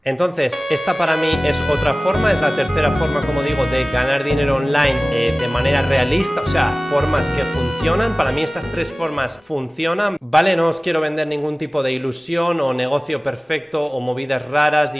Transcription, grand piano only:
1.32 1.92 E3 medium
1.32 1.93 G#3 medium
1.32 1.93 C#4 medium
1.32 1.93 F#4 loud
2.14 2.64 E3 medium
2.14 2.64 G#3 medium
2.14 2.64 C#4 medium
2.14 2.64 F#4 medium
2.84 3.21 E3 medium
2.84 3.22 G#3 medium
2.84 3.21 C#4 medium
2.84 3.22 F#4 medium
3.22 3.30 D3 medium
3.22 4.10 B3 medium
3.22 4.10 C#4 medium
3.22 4.10 A#4 medium
3.28 4.13 D#3 medium
4.29 4.80 D#3 loud
4.29 4.80 B3 medium
4.29 4.80 C#4 medium
4.29 4.80 D#4 medium
5.00 5.48 D#3 medium
5.00 5.48 B3 medium
5.00 5.49 C#4 medium
5.00 5.49 B4 medium
5.65 6.25 E3 medium
5.65 6.25 B3 medium
5.65 6.25 C#4 medium
5.65 6.26 F#4 medium
6.46 6.96 E3 medium
6.46 6.96 B3 medium
6.46 6.97 C#4 medium
6.46 6.97 F#4 medium
7.17 7.65 E3 medium
7.17 7.65 B3 medium
7.17 7.65 C#4 medium
7.17 7.65 F#4 medium
7.81 8.41 F#3 medium
7.81 8.41 A#3 medium
7.81 8.41 B3 medium
7.81 7.90 F#4 medium
7.88 8.45 G#4 medium
8.62 9.12 F#3 medium
8.62 9.13 A#3 medium
8.62 9.13 B3 medium
8.62 9.13 G#4 medium
9.33 9.81 F#3 medium
9.33 9.81 G#3 medium
9.33 9.81 B3 medium
9.33 9.81 G#4 medium

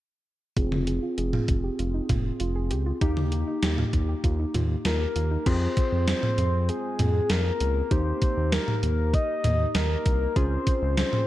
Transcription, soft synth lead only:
4.85 5.48 A#4 loud
5.47 6.07 C5 loud
6.08 6.70 C5 loud
6.69 7.32 G#4 loud
7.30 7.93 A#4 loud
7.92 8.52 C5 loud
8.53 9.16 A#4 loud
9.14 9.77 D#5 loud
9.75 10.38 A#4 loud
10.36 10.97 C5 loud
10.97 11.27 C5 loud

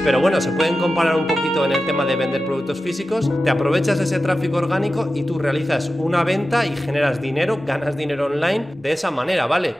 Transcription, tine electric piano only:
0.00 2.83 F#3 medium
0.00 2.83 C#4 medium
0.00 2.84 E4 medium
0.00 2.84 G#4 medium
0.00 2.85 A#4 medium
3.22 6.42 C#3 medium
3.22 6.45 C#4 medium
3.26 6.47 D#4 medium
3.26 6.49 E4 medium
3.30 6.51 B4 loud

